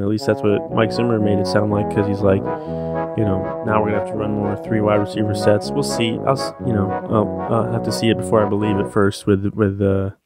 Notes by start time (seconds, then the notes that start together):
0.20 C#3
0.47 E3
0.68 B1 F#3
0.94 C#3 F#3 B3
1.18 F#2 F#3
1.44 C#3 F#3 B3
1.68 E2 G#3
1.94 E3 G#3 B3
2.17 B1 B2
2.44 D#3 E3 G#3 B3
2.66 E2 E3
2.94 E3 G#3 C#4
3.16 C#2 E3
3.43 E3 G#3 C#4
3.65 F#2 G#3
3.92 F#3 A#3 C#4
4.14 C#2 C#3
4.43 E3 F#3 A#3 C#4
4.65 B1 F#3
4.92 F#3 B3 D#4
5.13 G#2 F#3
5.41 F#3 B3 D#4
5.63 C#2 G#3
5.89 E3 G#3 C#4
5.94 B3
6.11 G#1
6.16 C#3
6.38 E3 G#3 C#4
6.60 F#2 F#3
6.88 D#3 F#3 B3
7.00 F#3
7.09 F#2 E3
7.37 C#3 F#3 A#3
7.48 G#3
7.59 B1 F#3
7.87 D#3 F#3 B3
8.10 F#2
8.37 D#3 F#3 B3
8.60 B1 D#3 F#3 B3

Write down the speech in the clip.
At least that's what Mike Zimmer made it sound like because he's like, you know, now we're gonna have to run more three wide receiver sets. We'll see. I'll you know I'll, I'll have to see it before I believe it first with with uh,